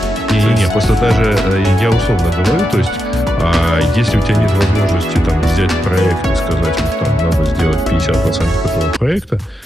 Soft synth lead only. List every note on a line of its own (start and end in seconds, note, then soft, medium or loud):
0.00 0.29 E5 loud
0.30 0.80 E5 loud
0.84 1.34 F#5 loud
1.65 1.93 G#5 loud
1.92 2.45 F#5 loud
2.46 2.96 F#5 loud
3.00 3.50 D5 medium
3.54 4.10 D5 medium
4.08 4.61 E5 loud
4.62 5.12 E5 loud
5.16 5.66 F#5 medium
5.97 6.26 G#5 loud
6.24 6.78 E5 loud
6.78 7.34 E5 loud
7.32 7.86 C#5 loud
7.86 8.42 C#5 medium
8.40 8.94 E5 loud